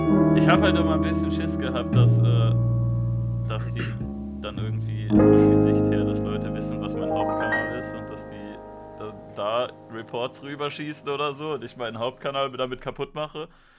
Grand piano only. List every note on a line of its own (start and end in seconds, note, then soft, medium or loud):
0.00 0.15 E4 medium
0.00 3.42 G4 medium
0.00 3.41 C#5 medium
0.05 5.11 D#3 soft
0.05 5.14 G3 soft
0.12 5.16 C#4 soft
0.16 5.18 E4 soft
5.10 9.25 G#2 soft
5.10 9.28 D#3 soft
5.16 9.32 A#3 soft
5.16 9.35 C4 soft
5.16 5.21 G#4 medium
5.23 9.38 G#4 medium
6.94 11.06 A#4 soft
7.03 11.14 D#5 soft
7.10 11.22 G5 soft
7.20 11.32 A#5 soft
7.29 11.41 D#6 soft
7.40 11.52 G6 soft
7.52 11.64 A#6 soft